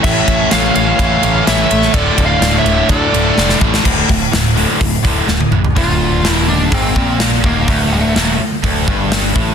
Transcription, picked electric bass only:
X:1
M:4/4
L:1/8
Q:1/4=125
K:Dm
V:1 name="Picked electric bass" clef=bass
A,,, A,,, A,,, A,,, A,,, A,,, A,,, A,,, | D,,, D,,, D,,, D,,, D,, D,,, F,,, A,,, | D,,, D,,, D,,,2 D,,, D,,, D,,, A,,, | [K:Cmix] D,,,2 _E,,,2 ^G,,, B,,,2 E,,, |
D,,,2 _E,,, z D,,, G,,,2 A,,, |]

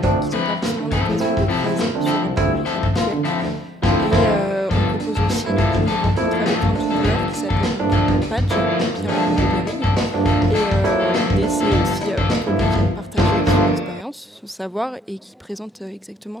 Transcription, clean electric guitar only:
X:1
M:4/4
L:1/16
Q:"Swing 16ths" 1/4=103
K:Gdor
V:1 name="Clean electric guitar"
z2 [F,CE=B] z3 [F,CEA] z3 [F,CEA] z3 [F,CEA] z | z2 [F,CEA] z3 [F,CEA] z3 [F,CEA]2 [F,CEA]2 z2 | [F,B,DA] z2 [F,B,DA] z2 [F,B,DA] z [F,B,DA] z2 [F,B,DA] [F,B,DA] z2 [F,B,DA] | [F,B,DA] z2 [F,B,DA] z2 [F,B,DA] z3 [F,B,DA] [F,B,DA] z2 [F,B,DA] z |
[F,B,DA] z2 [F,B,DA] z2 [F,B,DA] z [F,B,DA] z2 [F,B,DA] [F,B,DA] z2 [F,B,DA] | [F,B,DA] z2 [F,B,DA] z2 [F,B,DA] z3 [F,B,DA]2 [F,B,DA]2 z2 |]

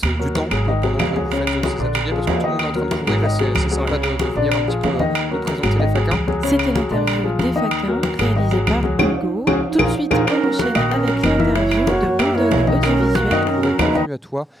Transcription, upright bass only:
X:1
M:4/4
L:1/8
Q:1/4=187
K:Ebm
V:1 name="Upright bass" clef=bass
E,,3 A,,,3 D,,2- | D,,3 B,,,3 E,,2- | E,,3 A,,,3 D,,2- | D,,3 B,,,3 E,,2- |
E,,3 A,,,3 D,,2- | D,,3 B,,,3 E,,2- | E,,3 A,,,3 D,,2 | D,, z2 D,, z B,,, z B,,, |
z3 B,,,3 G,,,2- | G,,,3 G,,3 C,,2- | C,,3 ^F,,3 ^D,,2 |]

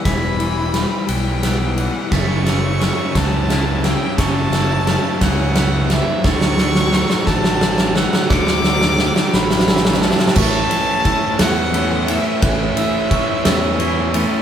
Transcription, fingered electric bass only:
X:1
M:6/8
L:1/8
Q:3/8=58
K:Amix
V:1 name="Fingered electric bass" clef=bass
E,,,3 B,,,3 | F,,,3 C,,3 | F,,,3 C,,3 | D,,3 A,,,3 |
D,,3 A,,,3 | A,,, z2 E,,3 | A,,, z2 E,,3 |]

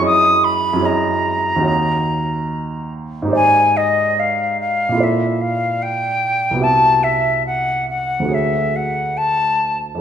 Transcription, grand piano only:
X:1
M:4/4
L:1/8
Q:1/4=73
K:D#phr
V:1 name="Grand piano"
[F,,EGcd]2 [F,,EGcd]2 [D,,DFcd]4 | [K:Cphr] [A,,EGc=d]4 [B,,=EF=Ad]4 | [C,,=B,^FG=e]4 [=D,,=A,F^G^c]4 |]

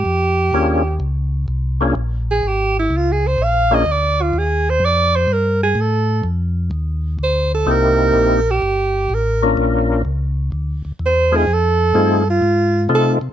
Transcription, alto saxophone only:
X:1
M:4/4
L:1/8
Q:"Swing" 1/4=126
K:Bb
V:1 name="Alto saxophone"
G4 z4 | z _A G =E (3F A c f _e | d F _A c d c B A | A2 z4 c A |
B3 G3 B z | z6 c _A | A3 F3 A z |]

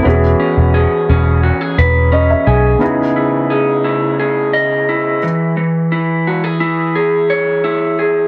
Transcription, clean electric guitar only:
X:1
M:4/4
L:1/16
Q:1/4=87
K:E
V:1 name="Clean electric guitar"
E,2 C2 G2 C2 F G B2 C2 G2 | C,2 E2 G2 E2 G2 d2 E2 E,2 | E,2 E2 F G E2 G2 c2 E2 G2 |]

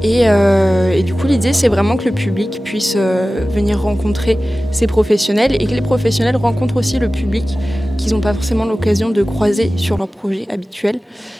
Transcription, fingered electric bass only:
X:1
M:4/4
L:1/16
Q:1/4=72
K:Dblyd
V:1 name="Fingered electric bass" clef=bass
F,,, F,,6- F,, F,, z A,, z4 z | D,,8 z2 A,,,6- | A,,, D,,6- D,, D,, z F,, z A,,, z F,,2 |]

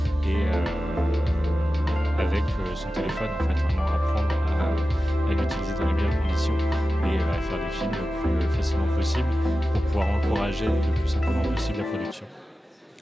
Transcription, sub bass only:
X:1
M:4/4
L:1/16
Q:"Swing 16ths" 1/4=99
K:Aphr
V:1 name="Sub bass" clef=bass
D,,4 E,,,2 D,,8- D,,2 | D,,,6 D,,8- D,,2- | D,,4 E,,,2 D,,8- D,,2 | D,,,6 D,,8- D,,2- |
D,,4 E,,,2 D,,4- D,, A,,,2 z3 |]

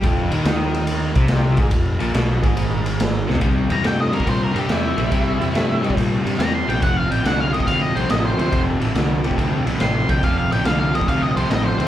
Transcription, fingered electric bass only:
X:1
M:4/4
L:1/8
Q:"Swing" 1/4=141
K:F
V:1 name="Fingered electric bass" clef=bass
F,,, _E,, E,,3 C,,2 _A,,, | F,,, B,,, =B,,, _A,,,4 C,, | C,, E,, G,,2 B,, G,, E,, B,,, | C,, E,, G,,2 B,, G,, E,, B,,, |
F,,, A,,, C,,2 D,, C,, A,,, D,, | F,,, A,,, C,,2 D,, C,, A,,, D,, | F,,, A,,, C,,2 D,, C,, A,,, D,, |]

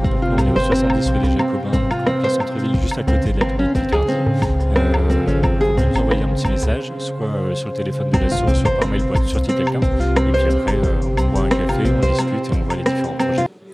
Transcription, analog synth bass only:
X:1
M:4/4
L:1/16
Q:"Swing 16ths" 1/4=89
K:none
V:1 name="Analog synth bass" clef=bass
G,,,2 C,, G,,,2 z _B,,, C,, z8 | _D,, z D,, _A,,,2 z A,,, D,, z2 D,,4 z A,,,- | _A,,,2 _D,, A,,,2 z A,,, D,, z8 | C,, z C,, G,,,2 z _B,,, C,, z2 C,,4 z G,,,- |
G,,,2 C,, G,,,2 z _B,,, C,, z8 |]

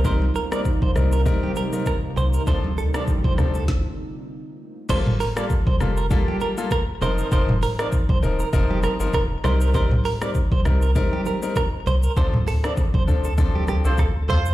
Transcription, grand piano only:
X:1
M:4/4
L:1/16
Q:"Swing 16ths" 1/4=99
K:Gm
V:1 name="Grand piano"
[G,CEB] z2 [G,CEB] z2 [G,CEB] z [G,CEB]3 [G,CEB] z4 | [F,CDA] z2 [F,CDA] z2 [F,CDA] z8 z | [G,B,FA] z2 [G,B,FA] z2 [G,B,FA] z [G,B,FA]3 [G,B,FA] z2 [F,CEB]2 | [F,CEB] z2 [F,CEB] z2 [F,CEB] z [F,CEB]3 [F,CEB] z2 [G,CEB]2 |
[G,CEB] z2 [G,CEB] z2 [G,CEB] z [G,CEB]3 [G,CEB] z4 | [F,CDA] z2 [F,CDA] z2 [F,CDA] z [F,CDA]3 [F,CDA] z4 |]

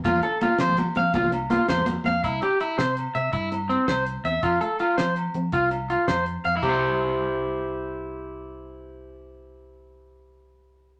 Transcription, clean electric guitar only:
X:1
M:12/8
L:1/8
Q:3/8=109
K:C
V:1 name="Clean electric guitar"
F A F c z f F z F c z f | E G E c z e E z C c z e | F A F c z2 F z F c z f | [EGc]12- |
[EGc]12 |]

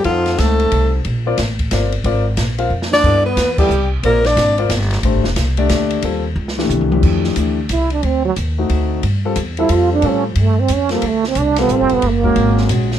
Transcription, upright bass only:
X:1
M:3/4
L:1/8
Q:"Swing" 1/4=180
K:Bblyd
V:1 name="Upright bass" clef=bass
F,,2 ^C,,2 =C,,2 | B,,,2 A,,,2 G,,,2 | ^G,,,2 ^A,,,2 ^E,,2 | G,,2 E,,2 C,,2 |
B,,,2 _A,,,2 G,,,2 | (3A,,, G,,, E,,, C,,2 D,,2 | _E,,2 _D,,2 C,,2 | [K:F] F,,2 D,,2 C,,2 |
D,,2 _E,,2 D,,2 | G,,2 E,,2 F,,2 | A,,2 G,,2 F,,2 | D,,2 C,,2 (3A,,, F,,, D,,, |
_G,,,2 _A,,,2 B,,,2 |]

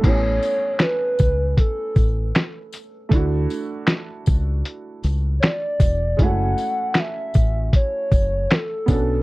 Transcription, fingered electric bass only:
X:1
M:4/4
L:1/8
Q:"Swing 16ths" 1/4=78
K:F#m
V:1 name="Fingered electric bass" clef=bass
A,,, z2 C,, z A,,, z2 | D,, z2 C,, z C,, z E,,, | F,,, z2 A,,, z F,,, z B,,, |]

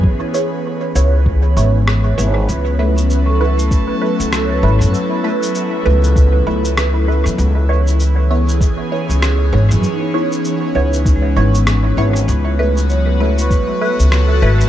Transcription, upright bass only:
X:1
M:4/4
L:1/16
Q:"Swing 16ths" 1/4=98
K:C#m
V:1 name="Upright bass" clef=bass
z6 C,,4 G,,,4 G,,,2 | C,,8 z3 C,,3 G,,, F,, | z6 C,,4 C,,4- C,, E,, | C,,8 z3 C,,3 G,,, F,, |
z6 C,,4 G,,,4 G,,,2 | C,,8 z3 C,,3 G,,, F,, |]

